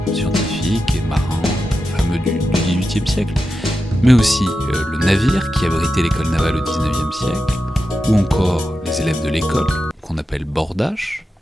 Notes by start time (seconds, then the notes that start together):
Already playing: D#3 G#3 B3 G#4
0.06 D#3 G#3 B3, closed hi-hat
0.19 G#1, closed hi-hat
0.34 snare
0.48 closed hi-hat
0.61 G#1, closed hi-hat
0.75 closed hi-hat
0.89 G#1, kick, closed hi-hat
1.16 F#1, kick, closed hi-hat
1.31 closed hi-hat
1.43 G#1, snare
1.58 closed hi-hat
1.71 F#1, kick, closed hi-hat
1.85 closed hi-hat
1.99 G#1, kick, closed hi-hat
2.26 D#3 G#3 B3, closed hi-hat
2.40 G#1, closed hi-hat
2.54 snare
2.82 G#1, closed hi-hat
2.95 closed hi-hat
3.08 G#1, kick, closed hi-hat
3.36 F#1, kick, snare, closed hi-hat
3.50 closed hi-hat
3.64 G#1, snare
3.91 B1, mid tom
4.05 floor tom
4.18 C#2 G#2 E4 G#4 C#5 C#6, kick, closed hi-hat
4.46 E4 G#4 C#5 E6, closed hi-hat
4.59 C#2, closed hi-hat
4.74 F#6, closed hi-hat
5.00 C#2 E4 G#4 C#5 G#6, closed hi-hat
5.14 closed hi-hat
5.28 C#2 E6, kick, closed hi-hat
5.42 closed hi-hat
5.56 B1 C#6, kick, closed hi-hat
5.70 closed hi-hat
5.83 C#2 E6, closed hi-hat
6.11 A#1, kick, closed hi-hat
6.24 closed hi-hat
6.38 B1 D#4 F#4 B4 D#6, kick, closed hi-hat
6.65 D#4 F#4 B4 C#6, closed hi-hat
6.80 B1, closed hi-hat
6.93 D#6, closed hi-hat
7.21 B1 D#4 F#4 B4, closed hi-hat
7.35 closed hi-hat
7.49 B1, kick, closed hi-hat
7.76 A#1, kick, closed hi-hat
7.89 D#4 F#4 C#5, closed hi-hat
8.04 B1, closed hi-hat
8.17 closed hi-hat
8.31 D#2 A#2 D#4 F#4 A#4, kick, closed hi-hat
8.45 closed hi-hat
8.59 closed hi-hat
8.86 D#4 F#4 C#5, closed hi-hat
9.00 D#2, closed hi-hat
9.13 closed hi-hat
9.41 D#2 D#4 F#4 A#4 C#6, closed hi-hat
9.54 D#6, closed hi-hat
9.68 D#2 F#6, kick, closed hi-hat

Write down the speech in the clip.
scientifique et marin fameux du XVIIIe siècle, mais aussi le navire qui abritait l'école navale au XIXe siècle, ou encore les élèves de l'école, qu'on appelle bordage,